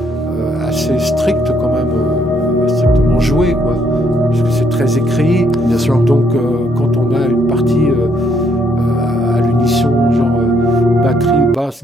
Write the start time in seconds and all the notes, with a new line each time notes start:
Already playing: D#2 A#2 A#3 F4 F#4 D#5
2.86 impact
7.16 F5